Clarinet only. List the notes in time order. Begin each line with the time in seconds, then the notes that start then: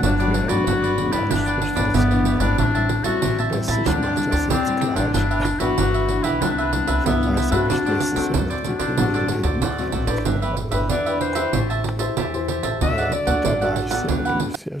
0.03 D4
0.49 F#4
1.13 E4
1.31 D4
1.95 B3
2.40 D4
2.58 D4
3.04 F#4
3.68 E4
3.86 D4
4.50 C4
4.96 D4
5.13 D4
5.60 F#4
6.24 E4
6.41 D4
7.05 B3
7.51 D4
7.69 D4
8.65 D4
10.90 D5
11.21 C5
12.82 E5
13.13 D5